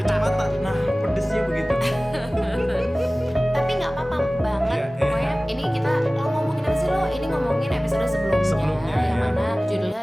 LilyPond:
<<
  \new Staff \with { instrumentName = "Flute" } { \time 4/4 \key gis \phrygian \tempo 4 = 145 r8 fis''8 r2 e''8 dis''8 | r8 gis''8 r2. | r8 fis''8 r2. | r8 gis''8 r2. |
r8 fis''8 r2 e''8 dis''8 | r8 gis''8 r2. | }
  \new Staff \with { instrumentName = "Grand piano" } { \time 4/4 \key gis \phrygian dis''8 cis''4 b'8 cis''8 dis''8 b'4 | cis''8 dis''4 e''8 b'8 cis''8 dis''4 | dis''8 cis''4 b'8 cis''8 dis''8 e''4 | cis''8 dis''4 fis''8 b'8 cis''8 dis''4 |
dis''8 cis''4 b'8 cis''8 dis''8 cis''4 | cis''8 dis''4 fis''8 b'8 cis''8 dis''4 | }
  \new Staff \with { instrumentName = "String section" } { \time 4/4 \key gis \phrygian << { <b gis'>1~ | <b gis'>1~ | <b gis'>1 | <cis' a'>1~ |
<cis' a'>1 | <b gis'>1 | } \\ { fis1 | e1~ | e1~ | e1~ |
e1 | fis1 | } >> }
  \new Staff \with { instrumentName = "Synth pluck" } { \clef bass \time 4/4 \key gis \phrygian gis,8 gis,8 b,8 gis,8 gis,8 gis,4 gis,8 | b,8 b,8 e8 b,8 b,8 b,4 b,8 | b,8 b,8 e8 b,8 b,8 b,4 b,8 | cis8 cis8 e8 cis8 cis8 cis4 cis8 |
cis8 cis8 e8 cis8 cis8 cis4 cis8 | gis,8 gis,8 b,8 gis,8 gis,8 gis,4 gis,8 | }
  \new Staff \with { instrumentName = "808-style bass" } { \clef bass \time 4/4 \key gis \phrygian gis,,2 gis,8 gis,,4. | e,,4. b,,4~ b,,16 e,4~ e,16 | e,,4.~ e,,16 e,16. e,,16. b,,8. b,16 r8 | a,,4. a,2~ a,8 |
a,,2 a,8 a,,4. | gis,,4. dis,4~ dis,16 gis,4~ gis,16 | }
>>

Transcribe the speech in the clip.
kecek mata. Nah, pedesnya begitu. Tapi nggak apa-apa banget. Iya, iya. Pokoknya ini kita lo ngomongin apa sih lo? Ini ngomongin episode sebelumnya, Sebelumnya, yang ya. mana judulnya